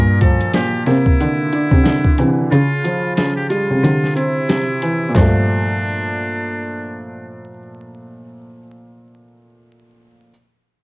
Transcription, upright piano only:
Already playing: A#2
0.21 F3
0.54 A#2
0.87 A#3
1.21 D3
1.53 D4
1.84 D3
2.19 E3
2.52 C#3
2.84 F3
3.18 C#3
3.50 G3
3.84 C3
4.16 C4
4.49 C3
4.83 E3
5.09 A#2
5.15 F3
5.21 A3

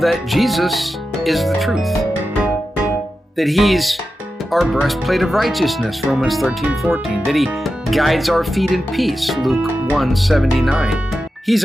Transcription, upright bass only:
0.12 D#2
0.32 C#2
1.34 F#2
1.95 G#2
2.36 G#1
2.76 G#1
3.58 G#1
4.60 G#1
5.21 C#2
6.23 G#1
6.64 B1
6.84 C#2
7.86 G#1
8.47 C#2
9.49 G#1
9.90 G#1
10.10 F#1
11.11 C#2

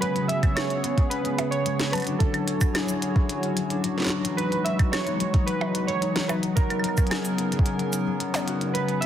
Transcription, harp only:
Already playing: B3 C#4 F#4
0.02 G#3
0.16 B3
0.29 G#3
0.43 C#4
0.57 G#3
0.84 B3
0.98 G#3
1.11 C#4
1.25 G#3
1.39 B3
1.66 G#3
1.79 B3
1.93 F#3
2.07 D4
2.21 F#3
2.48 C#4
2.61 F#3
2.75 D4
2.88 F#3
3.02 C#4
3.29 F#3
3.43 C#4
3.57 F#3
3.70 D4
3.84 F#3
4.11 B3
4.25 F#3
4.39 D#4
4.52 F#3
4.66 B3
4.93 F#3
5.07 B3
5.20 F#3
5.34 D#4
5.48 F#3
5.75 B3
5.89 F#3
6.02 D#4
6.16 F#3
6.29 B3
6.57 F#3
6.70 B3
6.84 F#3
6.98 C#4
7.11 F#3
7.39 B3
7.52 F#3
7.66 C#4
7.80 F#3
7.93 C#4
8.07 F#3
8.20 B3
8.34 C#4
8.48 F#4
8.61 C#4
8.75 G#3
9.02 B3

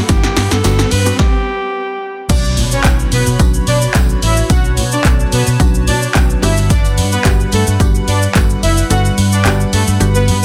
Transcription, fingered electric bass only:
0.09 G1
0.37 G2
0.52 G2
0.65 G1
0.92 G2
2.30 B1
2.58 B2
2.85 B1
3.12 B2
3.27 B2
3.40 B1
3.67 B2
3.95 B1
4.22 A1
4.50 B1
4.78 B2
5.05 B1
5.33 B2
5.47 B2
5.60 B1
5.88 B2
6.15 B1
6.43 G1
6.98 G2
7.25 G1
7.53 G2
7.67 G2
7.80 G1
8.08 G2
8.36 G1
8.63 F#1
8.90 G1
9.18 G2
9.45 G1
9.73 G2
9.88 G2
10.01 G1
10.28 G2

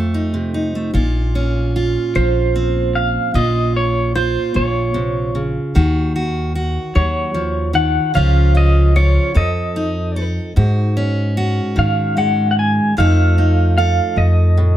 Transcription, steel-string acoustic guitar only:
Already playing: F2 A3 F4
0.14 D#4
0.34 C3
0.54 D#4
0.75 A3
0.94 A#2 F4
1.35 C#4
1.76 F4
2.15 F3
2.56 C4
3.34 A#2 F4
4.15 F4
4.54 A#2
4.94 C3
5.35 C#3
5.75 D#3 F#4
6.16 F#4
6.55 F#4
6.95 F#3
7.34 F3
7.73 D#3
8.14 C#3 F3 C#4 F4
8.55 C#4
8.96 F4
9.34 F2 A4
9.76 D#4
10.16 A4
10.56 G#2 F#4
10.97 C#4
11.37 F#4
11.76 D#3
12.17 G#3
12.97 F2 F3 A3 D#4 A4
13.38 D#4
13.78 A4
14.57 A2

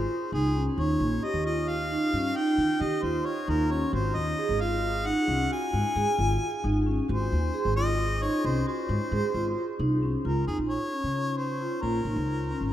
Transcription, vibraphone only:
Already playing: F4
0.33 D#4
0.55 C#4
0.77 D#4
1.23 G4
1.45 F4
1.91 D#4
2.13 C#4
2.36 D#4
2.81 G4
3.03 F4
3.48 D#4
3.70 C#4
3.93 F#4
4.38 G#4
4.61 F4
5.06 D#4
5.28 C#4
5.50 F#4
5.96 G#4
6.19 F4
6.64 D#4
6.87 C#4
7.08 F#4
7.54 G#4
7.77 F4
8.22 D#4
8.45 C#4
8.67 F#4
9.12 G#4
9.35 F4
9.80 D#4
10.03 C#4
10.25 F4
10.48 D#4
10.93 C#4
11.16 C#4
11.61 F4
11.84 F4
12.07 D#4
12.51 C#4

